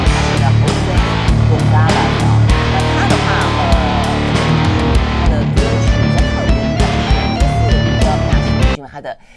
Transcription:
0.05 picked electric bass D1, distorted electric guitar D2 A2 D3, kick, crash
0.36 picked electric bass D1, distorted electric guitar D2 A2, ride
0.66 picked electric bass D1, distorted electric guitar D2 A2, snare, ride
0.97 picked electric bass A1, distorted electric guitar A2 E3 A3, kick, ride
1.28 picked electric bass D1, distorted electric guitar D2 A2, kick, ride
1.58 picked electric bass D1, distorted electric guitar D2 A2, ride
1.88 picked electric bass D1, distorted electric guitar D2 A2 D3, snare, ride
2.19 picked electric bass D1, distorted electric guitar D2 A2, ride
2.49 picked electric bass D#1, distorted electric guitar D#2 A#2 D#3, kick, ride
2.80 ride
3.10 picked electric bass D1, distorted electric guitar D2 A2 D3, snare, ride
3.41 ride
3.72 kick, ride
4.04 ride
4.32 picked electric bass D#1, distorted electric guitar D#2 A#2 D#3, snare
4.49 high tom
4.65 mid tom
4.79 floor tom
4.95 picked electric bass D1, distorted electric guitar D2 A2 D3, kick, ride bell
5.24 distorted electric guitar D2 A2, kick
5.41 distorted electric guitar D2 A2
5.56 picked electric bass D1, distorted electric guitar D2 A2, lead electric guitar C#5, kick, snare, ride bell
5.88 picked electric bass D1, distorted electric guitar D2 A2, lead electric guitar D5, kick
6.03 distorted electric guitar D2 A2
6.18 picked electric bass D1, distorted electric guitar D2 A2, kick, ride bell
6.49 distorted electric guitar D2 A2, lead electric guitar E5, kick
6.63 distorted electric guitar D2 A2
6.77 picked electric bass D1, distorted electric guitar D2 A2 D3, lead electric guitar F5, kick, snare, ride bell
7.08 picked electric bass D1, distorted electric guitar D2 A2 D3, lead electric guitar G5, kick
7.25 distorted electric guitar D2 A2
7.37 picked electric bass D1, distorted electric guitar A2, lead electric guitar F5, kick, ride bell
7.41 distorted electric guitar D2
7.69 picked electric bass D1, distorted electric guitar D2 A2, lead electric guitar D5, kick
7.86 distorted electric guitar D2 A2
7.99 picked electric bass D1, distorted electric guitar D2 A2, lead electric guitar E5, kick, snare, ride bell
8.29 picked electric bass D1, distorted electric guitar D2 A2, lead electric guitar D5, kick
8.46 distorted electric guitar D2 A2
8.61 picked electric bass C2, distorted electric guitar C3 G3 C4, lead electric guitar C5, kick, ride bell

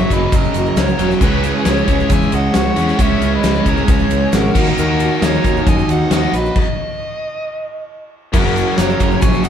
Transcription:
Already playing: overdriven electric guitar F#2 C#3 F#3, steel-string acoustic guitar F#3 C#4 F#4, lead electric guitar E5
0.09 fingered electric bass F#1, overdriven electric guitar F#2 C#3 F#3, steel-string acoustic guitar C#4 F#4 A#4, lead electric guitar B4 D#5, kick, ride, shaker
0.32 fingered electric bass F#1, steel-string acoustic guitar F#3 C#4 F#4 A#4, lead electric guitar A#4 D#5, kick, ride, shaker
0.44 shaker
0.54 fingered electric bass F#1, steel-string acoustic guitar F#4 A#4, ride, shaker
0.58 steel-string acoustic guitar C#4
0.66 shaker
0.76 fingered electric bass C#2, steel-string acoustic guitar F#3 C#4 F#4, lead electric guitar A#4 C#5, snare, ride, shaker
0.80 steel-string acoustic guitar A#4
0.89 shaker
0.98 fingered electric bass E1, overdriven electric guitar F#2 C#3 F#3, steel-string acoustic guitar F#4 A#4, ride, shaker
1.02 steel-string acoustic guitar C#4
1.10 snare, shaker
1.20 fingered electric bass C#2, overdriven electric guitar C#3 G#3 C#4, steel-string acoustic guitar C#3 G#3 C#4 E4 G#4, lead electric guitar G#4 B4, kick, crash, shaker
1.43 steel-string acoustic guitar C#4 E4 G#4, ride, shaker
1.65 fingered electric bass C#2, steel-string acoustic guitar C#3 G#3 C#4 E4 G#4, lead electric guitar G#4 C#5, snare, ride, shaker
1.77 shaker
1.86 fingered electric bass C#2, overdriven electric guitar C#3 G#3 C#4, steel-string acoustic guitar E4 G#4, kick, ride, shaker
1.91 steel-string acoustic guitar C#4
2.00 shaker
2.09 fingered electric bass E2, steel-string acoustic guitar G#3 C#4 E4 G#4, lead electric guitar E5 G#5, kick, ride, shaker
2.23 shaker
2.32 fingered electric bass C#2, steel-string acoustic guitar C#4 E4 G#4, lead electric guitar D#5 F#5, ride, shaker
2.54 fingered electric bass C#2, steel-string acoustic guitar C#3 G#3 E4, lead electric guitar C#5 F#5, snare, ride, shaker
2.76 fingered electric bass E2, overdriven electric guitar C#3 G#3 C#4, steel-string acoustic guitar C#4 E4 G#4, ride, shaker
2.88 snare, shaker
2.98 fingered electric bass C#2, overdriven electric guitar C#3 G#3 C#4, steel-string acoustic guitar C#3 G#3 C#4 E4 G#4, lead electric guitar E5, kick, ride, shaker
3.02 lead electric guitar C#5
3.21 fingered electric bass C#2, steel-string acoustic guitar C#4 E4 G#4, ride, shaker
3.35 lead electric guitar B4 D#5
3.43 fingered electric bass C#2, steel-string acoustic guitar C#3 G#3 C#4 E4 G#4, snare, ride, shaker
3.55 shaker
3.65 fingered electric bass C#2, overdriven electric guitar C#3 G#3 C#4, steel-string acoustic guitar C#4 E4 G#4, lead electric guitar A#4 C#5, kick, ride, shaker
3.77 shaker
3.88 fingered electric bass C#2, steel-string acoustic guitar C#4 E4 G#4, lead electric guitar G#4 C#5, kick, ride, shaker
3.99 shaker
4.09 fingered electric bass C#2, steel-string acoustic guitar C#4 E4 G#4, ride, shaker
4.32 fingered electric bass G#1, steel-string acoustic guitar C#3 G#3 C#4 E4 G#4, lead electric guitar F#4 A#4, snare, ride, shaker
4.54 fingered electric bass D#2, overdriven electric guitar D#3 A#3 D#4, steel-string acoustic guitar D#4 F#4 A#4, kick, crash, shaker
4.67 snare, shaker
4.77 fingered electric bass D#2, steel-string acoustic guitar D#3 F#3 D#4 F#4 A#4, lead electric guitar F#4 A#4, shaker
5.00 steel-string acoustic guitar D#4 F#4 A#4, ride, shaker
5.21 fingered electric bass D#2, overdriven electric guitar D#3 A#3 D#4, steel-string acoustic guitar D#3 F#3 D#4 F#4 A#4, lead electric guitar A#4 C#5, snare, ride, shaker
5.44 fingered electric bass D#2, steel-string acoustic guitar D#4 F#4 A#4, kick, ride, shaker
5.57 shaker
5.66 fingered electric bass F#2, steel-string acoustic guitar F#3 D#4 F#4 A#4, lead electric guitar D#5 G#5, kick, ride, shaker
5.79 shaker
5.89 fingered electric bass D#2, steel-string acoustic guitar D#4 F#4 A#4, lead electric guitar D#5 F#5, ride, shaker
6.10 fingered electric bass D#2, overdriven electric guitar D#3 A#3 D#4, steel-string acoustic guitar F#3 D#4 F#4 A#4, lead electric guitar D#5 F#5, snare, ride, shaker
6.33 fingered electric bass A#1, steel-string acoustic guitar D#4 F#4 A#4, lead electric guitar B4 D#5, ride, shaker
6.46 shaker
6.56 lead electric guitar D#5, kick, crash
8.33 fingered electric bass F#1, overdriven electric guitar F#2 C#3 F#3, steel-string acoustic guitar F#3 C#4 F#4 A#4, lead electric guitar F#4 A#4, kick, crash, shaker
8.56 steel-string acoustic guitar C#4 F#4 A#4, ride, shaker
8.78 fingered electric bass F#1, steel-string acoustic guitar F#3 C#4 F#4 A#4, lead electric guitar A#4 C#5, snare, ride, shaker
8.90 shaker
9.00 fingered electric bass F#1, overdriven electric guitar F#2 C#3 F#3, steel-string acoustic guitar C#4 F#4 A#4, kick, ride, shaker
9.11 shaker
9.21 fingered electric bass A#1, steel-string acoustic guitar F#3 C#4 F#4 A#4, lead electric guitar C#5 G#5, kick, ride, shaker
9.33 shaker
9.44 fingered electric bass F#1, steel-string acoustic guitar A#4, lead electric guitar D#5 F#5, ride, shaker

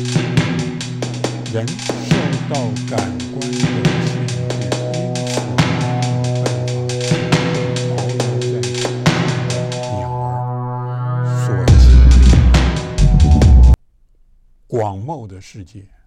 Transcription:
Already playing: synth drone B2
0.05 closed hi-hat
0.08 closed hi-hat
0.12 snare, closed hi-hat
0.37 snare, closed hi-hat
0.59 closed hi-hat
0.81 closed hi-hat
1.02 kick, closed hi-hat
1.14 closed hi-hat
1.24 kick, closed hi-hat
1.46 closed hi-hat
1.68 closed hi-hat
1.79 closed hi-hat
1.82 closed hi-hat
1.86 kick, closed hi-hat
2.11 snare, closed hi-hat
2.33 closed hi-hat
2.55 closed hi-hat
2.76 closed hi-hat
2.88 closed hi-hat
2.98 kick, closed hi-hat
3.20 closed hi-hat
3.42 closed hi-hat
3.53 closed hi-hat
3.56 closed hi-hat
3.60 snare, closed hi-hat
3.85 snare, closed hi-hat
4.07 closed hi-hat
4.28 closed hi-hat
4.50 kick, closed hi-hat
4.61 closed hi-hat
4.72 kick, closed hi-hat
4.94 closed hi-hat
5.15 closed hi-hat
5.27 closed hi-hat
5.30 closed hi-hat
5.34 kick, closed hi-hat
5.59 snare, clap, closed hi-hat
5.81 closed hi-hat
6.02 closed hi-hat
6.24 closed hi-hat
6.35 closed hi-hat
6.46 kick, closed hi-hat
6.68 closed hi-hat
6.89 closed hi-hat
7.01 closed hi-hat
7.04 closed hi-hat
7.08 snare, closed hi-hat
7.33 snare, clap, closed hi-hat
7.55 closed hi-hat
7.76 closed hi-hat
7.98 kick, closed hi-hat
8.09 closed hi-hat
8.20 kick, closed hi-hat
8.42 closed hi-hat
8.63 closed hi-hat
8.74 closed hi-hat
8.78 closed hi-hat
8.81 kick, closed hi-hat
9.07 snare, clap, closed hi-hat
9.28 closed hi-hat
9.50 closed hi-hat
9.72 closed hi-hat
9.83 closed hi-hat
11.68 wobble bass B1, synth drone B2, kick, closed hi-hat, crash
11.89 closed hi-hat
12.11 closed hi-hat
12.23 closed hi-hat
12.26 closed hi-hat
12.29 wobble bass B1, kick, snare, closed hi-hat
12.55 snare, clap, closed hi-hat
12.76 closed hi-hat
12.98 wobble bass F#1, closed hi-hat
13.20 wobble bass D2, closed hi-hat
13.31 closed hi-hat
13.42 wobble bass B1, kick, closed hi-hat
13.63 closed hi-hat

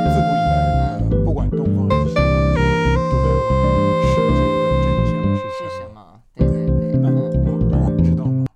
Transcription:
Already playing: soprano saxophone F5
0.04 fingered electric bass D2, tine electric piano E3 A3 D4 G4 C5
0.32 muted fingered electric bass stroke
0.46 fingered electric bass D2
0.73 fingered electric bass C2
0.99 fingered electric bass A1
1.10 fingered electric bass G1, tine electric piano E3 A3 D4 G4 B4
1.25 tine electric piano G4 D5
1.38 fingered electric bass G1
1.52 tine electric piano E3 A3 D4 G4 A4, muted fingered electric bass stroke
1.65 fingered electric bass G2
1.90 fingered electric bass D2, soprano saxophone C5
2.04 tine electric piano E3 A3 D4 G4 B4, muted fingered electric bass stroke
2.16 fingered electric bass C2, tine electric piano E3 A#3 D4 G4 C5, soprano saxophone D5
2.56 fingered electric bass C2, soprano saxophone A#4
2.85 fingered electric bass C2
2.96 soprano saxophone C5
3.12 fingered electric bass C2
3.23 tine electric piano E3 A3 D4 G4 A#4
3.37 tine electric piano G4 A4
3.50 fingered electric bass C2
3.63 tine electric piano E3 A3 D4 G4 D5
3.76 fingered electric bass G2
3.91 muted fingered electric bass stroke
4.03 fingered electric bass C2
4.16 tine electric piano E3 A3 D4 G4 A#4
4.27 fingered electric bass C2, tine electric piano E3 A3 D4 G4 C5
4.56 muted fingered electric bass stroke
4.71 fingered electric bass C2
4.97 fingered electric bass A#1
5.23 fingered electric bass G2
6.39 fingered electric bass C2, tine electric piano E3 A3 D4 G4 C5 D5
6.55 muted fingered electric bass stroke
6.67 fingered electric bass C2, tine electric piano C5
6.82 muted fingered electric bass stroke
6.94 fingered electric bass C3
7.07 tine electric piano E3 A3 D4 G4 C5
7.34 fingered electric bass C2
7.45 tine electric piano E3 A3 D4 G4 A#4 C5
7.61 fingered electric bass A#1
7.72 fingered electric bass C2, tine electric piano D5
7.86 tine electric piano E3 A3 D4 G4 C5
7.99 fingered electric bass E2
8.25 fingered electric bass C3, tine electric piano G4 C5

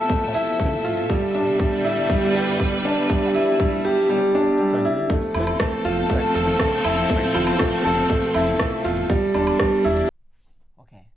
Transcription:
Already playing: string section C3 F3 A4 E5, grand piano A3 E4 F4 A4
0.09 grand piano A3, kick, closed hi-hat
0.34 grand piano E4, closed hi-hat
0.47 closed hi-hat
0.59 grand piano A3, kick, closed hi-hat
0.84 grand piano F4, closed hi-hat
0.97 closed hi-hat
1.09 string section D3, grand piano G3, kick, closed hi-hat
1.32 string section G3, grand piano D4, closed hi-hat
1.47 closed hi-hat
1.60 grand piano G3, kick, closed hi-hat
1.71 string section B4
1.84 grand piano E4, closed hi-hat
1.97 closed hi-hat
2.10 grand piano G3, kick, closed hi-hat
2.35 grand piano G4, closed hi-hat
2.47 closed hi-hat
2.60 grand piano G3, kick, closed hi-hat
2.85 grand piano D4, closed hi-hat
2.97 closed hi-hat
3.10 grand piano G3, kick, closed hi-hat
3.35 grand piano E4, closed hi-hat
3.47 closed hi-hat
3.60 grand piano G3, kick, closed hi-hat
3.85 grand piano G4, closed hi-hat
3.97 closed hi-hat
4.10 grand piano G3
4.35 grand piano D4
4.60 grand piano G3
4.85 grand piano E4
5.10 string section F3, grand piano A3, kick, closed hi-hat
5.30 string section A4
5.34 analog synth bass F1, grand piano E4, closed hi-hat, low woodblock
5.45 string section C4, closed hi-hat, low woodblock
5.60 grand piano A3, kick, cross-stick, closed hi-hat
5.85 analog synth bass F1, grand piano F4, closed hi-hat
5.97 closed hi-hat
6.09 grand piano A3, kick, closed hi-hat
6.35 analog synth bass F1, grand piano A4, closed hi-hat
6.47 closed hi-hat
6.60 grand piano A3, kick, cross-stick, closed hi-hat
6.84 analog synth bass F1, grand piano E4, closed hi-hat, low woodblock
6.97 closed hi-hat
7.10 grand piano A3, kick, closed hi-hat
7.35 analog synth bass F1, grand piano F4, closed hi-hat, low woodblock
7.47 closed hi-hat, low woodblock
7.59 grand piano A3, kick, cross-stick, closed hi-hat
7.84 analog synth bass F1, grand piano A4, closed hi-hat
7.97 closed hi-hat
8.09 grand piano A3, kick, closed hi-hat
8.34 analog synth bass F1, grand piano E4, closed hi-hat, low woodblock
8.47 closed hi-hat
8.60 grand piano A3, kick, cross-stick, closed hi-hat
8.85 analog synth bass F1, grand piano F4, closed hi-hat
8.97 closed hi-hat
9.10 grand piano G3, string section G3, kick, closed hi-hat
9.34 analog synth bass E1, grand piano D4, string section D4, closed hi-hat, low woodblock
9.47 closed hi-hat, low woodblock
9.60 grand piano G3, kick, cross-stick, closed hi-hat
9.84 analog synth bass E1, grand piano E4, closed hi-hat
9.97 closed hi-hat

